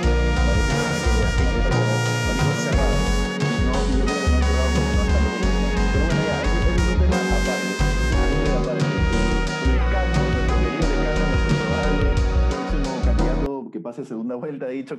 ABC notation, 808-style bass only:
X:1
M:4/4
L:1/16
Q:"Swing 16ths" 1/4=89
K:Gblyd
V:1 name="808-style bass" clef=bass
B,,,2 B,,, z3 B,,, B,,, z F,,, B,,3 F,,, B,, z | G,,,2 G,,, z3 G,,, G,,, z D,,4- D,, D,, z | G,,,2 G,,, z3 G,,, G,,, z D,, z G,,, z2 G,,, B,,, | E,,,2 E,,, z3 E,,, E,,, z B,,,4- B,,, B,,, z |
E,,,2 E,,, z3 E,,, E,,, z B,,, z E,,, z B,,, E,,, G,,, |]